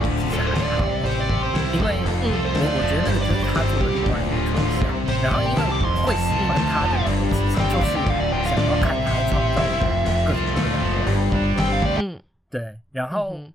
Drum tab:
CC |x---------------|----------------|----------------|----------------|
HH |----o---o---o---|o---o---o---o---|o---o---o---o---|o---o---o---o---|
SD |----o-------o---|----o-------o--o|----o-------o--o|----o-------o---|
BD |o-----o---o---o-|----------o---o-|o-----o---o---o-|----------o---o-|

CC |x---------------|----------------|
HH |----o---o---o---|o---o---o---o---|
SD |---oo-------o---|---oo-------o---|
BD |o-----o---o---o-|----------o---o-|